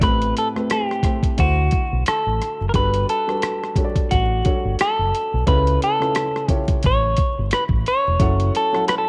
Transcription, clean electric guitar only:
0.03 B4
0.38 A4
0.72 G4
1.40 F#4
2.08 A4
2.69 A#4
2.76 B4
3.10 A4
4.11 F#4
4.81 A4
5.48 B4
5.84 A4
6.52 G4
6.86 C#5
7.54 B4
7.88 C#5
8.57 A4
8.88 B4
8.98 A4

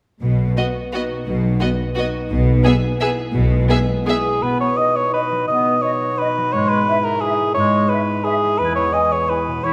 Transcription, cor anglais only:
4.06 G#4
4.43 B4
4.60 C#5
4.77 D#5
4.96 C#5
5.14 B4
5.48 D#5
5.82 C#5
6.18 B4
6.52 C#5
6.69 B4
7.05 A#4
7.21 G#4
7.54 C#5
7.89 B4
8.24 G#4
8.59 B4
8.75 C#5
8.93 D#5
9.12 C#5
9.29 B4
9.64 C#5

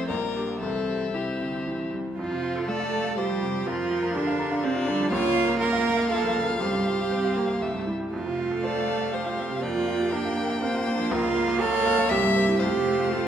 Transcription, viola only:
Already playing: C4
0.09 A#3
0.61 C4
1.14 C4
2.18 F3
2.68 A3
3.18 G3
3.68 F3
4.16 D3
4.64 C3
4.88 D3
5.12 A#3
6.61 G3
7.11 C4
7.36 A#3
7.61 A3
7.87 G3
8.13 A3
9.63 A#3
12.61 A3

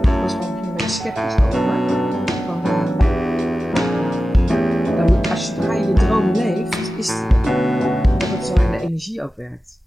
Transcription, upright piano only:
0.03 F#3 A3 C#4 E4
0.08 A4
0.77 A5
1.00 F#5
1.16 E5
1.39 C#5
1.52 F#3 B3 C#4 D4
1.56 A4
1.88 F#3 B3 C#4 D4
1.92 A4
2.28 F#5
2.64 F#3 B3 C#4 D4 A5
2.68 A4
2.99 B3 D4 E4 F#4
3.03 G4
3.72 F3 A#3 C4 D4
3.77 G#4
4.48 E3 A3 B3 C#4
4.52 G4
4.85 E3 A3 B3 C#4
4.90 D#4
4.96 E4
5.58 E3 A3 B3 C#4
5.62 G4
5.95 E3 F#3 A3 C#4
5.99 F#4
7.44 D3 A3 B3 C#4
7.48 F#4
7.80 D3 A3 B3 C#4
7.84 F#4
8.22 A4
8.42 B4
8.57 C#5
8.81 D5

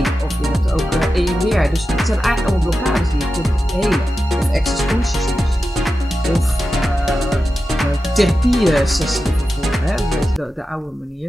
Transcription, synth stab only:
0.44 D#3 G3 A#3 C#4 A#4
0.79 D#3 G3 A#3 C#4 G4
0.92 D#3 G3 A#3 C#4 G4
1.27 F#3 A#3 B3 D#4 A#4
1.51 F#3 A#3 B3 D#4 G#4
1.89 F#3 A#3 B3 D#4 G#4
2.37 F#3 A#3 B3 D#4 A#4
2.72 F#3 A#3 B3 D#4 G#4
2.86 F#3 A#3 B3 D#4 G#4
3.21 F#3 A#3 C#4 F4 A#4
3.45 F#3 A#3 C#4 F4 G#4
3.82 F#3 A#3 C#4 F4 G#4
4.31 F#3 A#3 C#4 F4 A#4
4.66 F#3 A#3 C#4 F4 G#4
4.79 F#3 A#3 C#4 F4 G#4
5.14 F#3 A#3 C#4 F4 A#4
5.38 D#3 F#3 G#3 C#4 F4
5.76 D#3 F#3 G#3 C#4 F4
6.24 D#3 F#3 G#3 C#4 F#4
6.59 D#3 F#3 G#3 C#4 F4
6.73 D#3 F#3 G#3 C#4 F4
7.08 D#3 F#3 G#3 C#4 F#4
7.32 D#3 G3 A#3 C#4 G4
7.69 D#3 G3 A#3 C#4 G4
8.18 D#3 G3 A#3 C#4 A#4
8.53 D#3 G3 A#3 C#4 G4
8.66 D#3 G3 A#3 C#4 G4
9.01 F#3 A#3 B3 D#4 A#4
9.25 F#3 A#3 B3 D#4 G#4
9.63 F#3 A#3 B3 D#4 G#4
10.11 F#3 A#3 B3 D#4 A#4

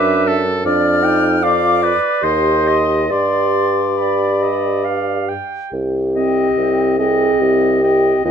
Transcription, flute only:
Already playing: D6
0.65 F6
1.43 D6
2.23 C6
3.09 C6
3.97 B5
6.15 G5
6.98 G5
7.82 G5
8.24 G5

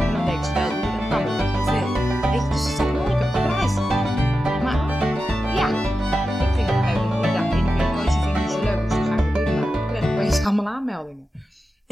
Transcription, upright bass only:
0.27 D2
0.83 A1
1.39 G1
1.95 B1
2.23 C#2
2.51 D2
2.78 C#2
3.06 B1
3.34 A1
3.61 G1
3.89 A1
4.18 B1
4.45 C#2
4.74 D2
5.29 A1
5.84 G1
6.40 C#2
6.68 B1
6.96 A1
7.51 E1
8.07 D2
8.63 A1
9.18 D2
9.74 A1
10.29 D2

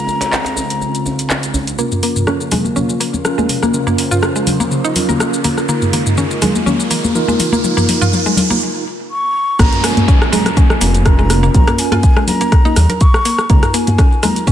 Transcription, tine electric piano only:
Already playing: C#3 D#4 F4 A#4
1.79 C#4 F4 A#4
3.25 C#4 F4 A#4
3.74 C#4 F4 A#4
4.96 C#4 F4 A#4
5.69 D#4 F4 A#4
7.15 D#4 F4 A#4
7.64 D#4 F4 A#4
9.59 C#4 F4 A#4
11.06 C#4 F4 A#4
11.54 C#4 F4 A#4
13.50 D#4 F4 A#4

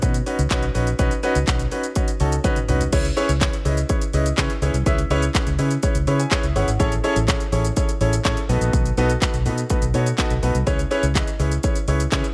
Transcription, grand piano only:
0.02 C#4 D#4 F#4 B4
0.26 C#4 D#4 F#4 B4
0.51 C#4 D#4 F#4 B4
0.74 C#4 D#4 F#4 B4
0.99 C#4 D#4 F#4 B4
1.23 C#4 D#4 F#4 B4
1.47 C#4 D#4 F#4 B4
1.72 C#4 D#4 F#4 B4
1.96 C#4 D#4 F#4 B4
2.20 C#4 D#4 F#4 A4
2.44 C#4 D#4 F#4 B4
2.69 C#4 D#4 F#4 B4
2.93 C#4 E4 G#4 B4 C#5
3.17 C#4 E4 G#4 B4 C#5
3.41 C#4 E4 G#4 B4 C#5
3.65 C#4 E4 G#4 B4 D#5
3.89 C#4 E4 G#4 B4 C#5
4.14 C#4 E4 G#4 B4 D#5
4.38 C#4 E4 G#4 B4 C#5
4.62 C#4 E4 G#4 B4 C#5
4.86 C#4 E4 G#4 B4 E5
5.11 C#4 E4 G#4 B4 C#5
5.35 C#4 E4 G#4 B4 C#5
5.58 C#4 E4 G#4 B4 C#5
5.83 C#4 E4 G#4 B4 C#5
6.07 C#4 E4 G#4 B4 C#5 B5
6.20 G#5
6.31 C#4 E4 G#4 B4 C#5 E5
6.56 C#4 E4 G#4 B4 C#5 F#5
6.80 C#4 E4 G#4 A4 C#5
7.04 C#4 E4 G#4 A4 C#5
7.28 C#4 E4 G#4 A4 C#5
7.52 C#4 E4 G#4 A4 C#5
7.76 C#4 E4 G#4 A4 C#5
8.01 C#4 E4 G#4 A4 C#5
8.25 C#4 E4 G#4 A4 C#5
8.49 B3 D#4 F#4 A4 B4
8.98 B3 D#4 F#4 A4 B4
9.22 B3 D#4 F#4 A4 B4
9.46 B3 D#4 F#4 A4 B4
9.70 B3 D#4 F#4 A4 B4
9.94 B3 D#4 F#4 A4 C#5
10.18 B3 D#4 F#4 A4 B4
10.43 B3 D#4 F#4 A4 B4
10.67 C#4 E4 G#4 B4 C#5
10.91 C#4 E4 G#4 B4 C#5
11.15 C#4 E4 G#4 B4 D#5
11.39 C#4 E4 G#4 B4 C#5
11.64 C#4 E4 G#4 B4 C#5
11.88 C#4 E4 G#4 B4 C#5
12.12 C#4 E4 G#4 B4 C#5

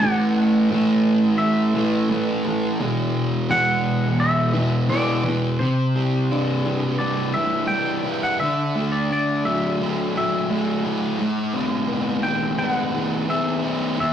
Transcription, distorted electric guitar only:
0.01 A2 E3 A3
0.70 A2 E3 A3
1.75 A2 E3 A3
2.10 A2 E3 A3
2.44 E3 A3
2.79 E2 B2 E3
3.50 E2 B2 E3
4.54 E2 B2 E3
4.89 E2 B2 E3
5.25 B2 E3
5.60 C3
5.95 G3
6.31 D4
6.65 E3
7.00 G3
7.36 E3
7.70 G3
8.04 E4
8.40 D3
8.75 A3
9.10 D4
9.45 F#3
9.81 A3
10.15 F#3
10.49 A3
10.84 E4
11.18 A2
11.54 C4
11.88 B3
12.24 E3
12.58 C4
12.94 E3
13.29 C4
13.64 E4
13.98 E2

